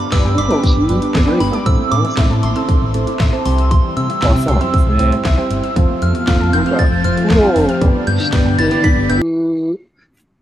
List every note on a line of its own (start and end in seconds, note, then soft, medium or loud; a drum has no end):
0.00 0.11 D4 medium
0.00 0.13 D6 loud
0.00 closed hi-hat medium
0.12 0.23 G1 loud
0.12 0.40 G3 medium
0.12 0.40 B3 medium
0.12 0.40 D4 medium
0.12 0.40 G4 medium
0.12 0.40 B4 medium
0.12 0.24 D5 loud
0.12 0.39 E6 loud
0.12 kick loud
0.12 snare loud
0.12 clap medium
0.12 closed hi-hat medium
0.25 0.36 G2 loud
0.25 0.36 G5 medium
0.38 0.49 G1 loud
0.38 0.49 B5 loud
0.38 1.44 D6 loud
0.38 closed hi-hat medium
0.51 0.79 G3 medium
0.51 0.79 B3 medium
0.51 0.79 D4 medium
0.51 0.79 G4 medium
0.51 0.79 B4 medium
0.51 0.62 D6 medium
0.51 closed hi-hat soft
0.63 kick loud
0.63 closed hi-hat medium
0.76 0.87 G1 loud
0.89 1.00 G1 loud
0.89 1.17 G3 medium
0.89 1.17 B3 medium
0.89 1.17 D4 medium
0.89 1.17 G4 medium
0.89 1.17 B4 medium
0.89 closed hi-hat medium
1.02 1.13 D4 medium
1.02 closed hi-hat medium
1.15 1.26 G1 loud
1.15 1.26 D5 medium
1.15 kick loud
1.15 snare loud
1.15 clap medium
1.15 closed hi-hat medium
1.28 1.56 G3 medium
1.28 1.56 B3 medium
1.28 1.56 D4 medium
1.28 1.55 G4 medium
1.28 1.56 B4 medium
1.28 1.39 G5 medium
1.40 1.52 G1 medium
1.40 1.64 B5 medium
1.40 open hi-hat medium
1.53 1.65 D6 medium
1.53 closed hi-hat soft
1.66 1.77 A1 loud
1.66 1.78 E3 medium
1.66 2.03 A3 medium
1.66 2.03 C4 medium
1.66 2.03 E4 medium
1.66 2.03 A4 medium
1.66 2.03 C5 medium
1.66 1.90 E6 loud
1.66 kick loud
1.66 closed hi-hat medium
1.79 1.90 A3 medium
1.92 2.03 A2 loud
1.92 2.44 D6 loud
1.92 closed hi-hat medium
2.05 2.16 E4 medium
2.05 closed hi-hat medium
2.17 2.29 A1 loud
2.17 2.45 A3 medium
2.17 2.45 C4 medium
2.17 2.45 E4 medium
2.17 2.45 A4 medium
2.17 2.45 C5 medium
2.17 2.29 E5 loud
2.17 kick loud
2.17 snare loud
2.17 clap loud
2.17 closed hi-hat medium
2.30 2.41 A2 loud
2.30 2.42 A5 medium
2.43 2.54 A1 loud
2.43 2.54 C6 loud
2.43 3.42 C6 loud
2.43 closed hi-hat medium
2.56 2.84 A3 medium
2.56 2.84 C4 medium
2.56 2.84 E4 medium
2.56 2.84 A4 medium
2.56 2.84 C5 medium
2.56 2.67 E6 medium
2.56 closed hi-hat soft
2.69 kick loud
2.69 closed hi-hat medium
2.82 2.93 A1 loud
2.94 3.05 A1 loud
2.94 3.22 A3 medium
2.94 3.22 C4 medium
2.94 3.22 E4 medium
2.94 3.22 A4 medium
2.94 3.22 C5 medium
2.94 closed hi-hat medium
3.07 3.18 E4 medium
3.07 closed hi-hat medium
3.20 3.31 A1 loud
3.20 3.31 E5 medium
3.20 kick loud
3.20 snare loud
3.20 clap medium
3.20 closed hi-hat medium
3.33 3.46 A3 medium
3.33 3.44 C4 medium
3.33 3.44 E4 medium
3.33 3.46 A4 medium
3.33 3.44 C5 medium
3.33 3.44 A5 medium
3.45 3.79 C2 loud
3.45 4.07 G3 medium
3.45 4.07 C4 medium
3.45 4.07 E4 medium
3.45 4.07 G4 medium
3.45 4.07 C5 medium
3.45 3.70 C6 medium
3.45 open hi-hat medium
3.58 3.70 E6 medium
3.58 closed hi-hat medium
3.71 3.83 E3 loud
3.71 3.98 C6 medium
3.71 kick loud
3.71 closed hi-hat medium
3.84 3.95 G3 medium
3.97 4.08 C3 loud
3.97 4.21 E6 medium
3.97 closed hi-hat medium
4.10 4.21 E4 medium
4.10 closed hi-hat medium
4.22 4.34 C2 medium
4.22 4.50 G3 medium
4.22 4.50 C4 medium
4.22 4.50 E4 medium
4.22 4.50 G4 medium
4.22 4.50 C5 medium
4.22 4.34 E5 medium
4.22 4.34 E6 medium
4.22 kick loud
4.22 snare loud
4.22 clap loud
4.22 closed hi-hat medium
4.35 4.46 C3 loud
4.35 4.47 G5 medium
4.48 4.59 C2 loud
4.48 4.59 C6 medium
4.48 5.47 E6 loud
4.48 closed hi-hat medium
4.61 4.89 G3 medium
4.61 4.89 C4 medium
4.61 4.89 E4 medium
4.61 4.89 G4 medium
4.61 4.89 C5 medium
4.61 4.72 E6 medium
4.61 closed hi-hat soft
4.74 kick loud
4.74 closed hi-hat medium
4.86 4.98 C2 loud
4.99 5.10 C2 loud
4.99 5.27 G3 medium
4.99 5.27 C4 medium
4.99 5.27 E4 medium
4.99 5.27 G4 medium
4.99 5.27 C5 medium
4.99 closed hi-hat medium
5.12 5.24 E4 medium
5.12 closed hi-hat medium
5.25 5.36 C2 loud
5.25 5.36 E5 medium
5.25 kick loud
5.25 snare loud
5.25 clap medium
5.25 closed hi-hat medium
5.38 5.66 G3 loud
5.38 5.66 C4 medium
5.38 5.66 E4 medium
5.38 5.66 G4 medium
5.38 5.66 C5 loud
5.38 5.49 G5 medium
5.51 5.62 G1 medium
5.51 closed hi-hat medium
5.63 5.75 E6 medium
5.63 closed hi-hat medium
5.76 5.87 F1 loud
5.76 7.79 F3 medium
5.76 5.88 F3 medium
5.76 6.13 A3 medium
5.76 7.79 A3 medium
5.76 7.79 C4 loud
5.76 6.13 C4 medium
5.76 6.13 F4 medium
5.76 6.13 A4 medium
5.76 6.13 C5 loud
5.76 kick loud
5.76 closed hi-hat medium
5.89 6.01 A3 medium
6.02 6.13 F2 loud
6.02 6.50 F6 medium
6.02 closed hi-hat medium
6.15 6.26 F4 medium
6.15 closed hi-hat medium
6.27 6.39 F1 loud
6.27 6.55 A3 medium
6.27 6.55 C4 medium
6.27 6.55 F4 medium
6.27 6.55 A4 medium
6.27 6.55 C5 medium
6.27 6.39 F5 medium
6.27 kick loud
6.27 snare loud
6.27 clap medium
6.27 closed hi-hat medium
6.40 6.51 F2 loud
6.40 6.52 A5 medium
6.53 6.64 F1 loud
6.53 6.65 C6 medium
6.53 6.80 G6 loud
6.53 closed hi-hat medium
6.66 6.94 A3 medium
6.66 6.94 C4 medium
6.66 6.94 F4 medium
6.66 6.94 A4 medium
6.66 6.94 C5 medium
6.66 6.77 F6 medium
6.66 closed hi-hat medium
6.79 6.90 A6 loud
6.79 kick loud
6.79 closed hi-hat medium
6.92 7.03 F1 loud
7.04 7.16 F1 loud
7.04 7.32 A3 medium
7.04 7.32 C4 medium
7.04 7.32 F4 medium
7.04 7.32 A4 medium
7.04 7.32 C5 medium
7.04 7.52 F6 medium
7.04 closed hi-hat medium
7.17 7.29 F4 medium
7.17 closed hi-hat medium
7.30 7.41 F1 loud
7.30 7.42 F5 medium
7.30 kick loud
7.30 snare loud
7.30 clap medium
7.30 closed hi-hat medium
7.43 7.71 A3 medium
7.43 7.71 C4 medium
7.43 7.71 F4 medium
7.43 7.71 A4 medium
7.43 7.71 C5 medium
7.43 7.54 A5 medium
7.56 7.67 F1 medium
7.56 open hi-hat medium
7.69 7.80 F6 medium
7.69 closed hi-hat medium
7.81 7.93 G1 loud
7.81 9.22 D3 medium
7.81 7.93 D3 loud
7.81 9.22 G3 medium
7.81 8.19 B3 medium
7.81 9.22 B3 medium
7.81 8.19 D4 medium
7.81 8.19 G4 medium
7.81 8.19 B4 medium
7.81 8.19 D5 loud
7.81 kick loud
7.81 closed hi-hat medium
7.94 8.06 G3 medium
8.07 8.18 G2 loud
8.07 8.60 G6 loud
8.07 closed hi-hat medium
8.20 8.31 D4 medium
8.20 closed hi-hat medium
8.33 8.44 G1 loud
8.33 8.61 B3 medium
8.33 8.61 D4 medium
8.33 8.61 G4 medium
8.33 8.60 B4 medium
8.33 8.61 D5 medium
8.33 8.44 D5 loud
8.33 kick loud
8.33 snare loud
8.33 clap medium
8.33 closed hi-hat medium
8.45 8.57 G2 loud
8.45 8.57 G5 medium
8.58 8.69 G1 loud
8.58 8.70 B5 medium
8.58 8.85 A6 loud
8.58 closed hi-hat medium
8.71 8.99 B3 medium
8.71 8.99 D4 medium
8.71 8.99 G4 medium
8.71 8.99 B4 medium
8.71 8.99 D5 medium
8.71 8.83 D6 medium
8.71 closed hi-hat medium
8.84 9.10 B6 loud
8.84 kick loud
8.84 closed hi-hat medium
8.97 9.08 G1 medium
9.10 9.21 G1 loud
9.10 9.22 B3 medium
9.10 9.22 D4 medium
9.10 9.22 G4 medium
9.10 9.22 B4 medium
9.10 9.22 E5 medium
9.10 9.21 G6 loud
9.10 closed hi-hat medium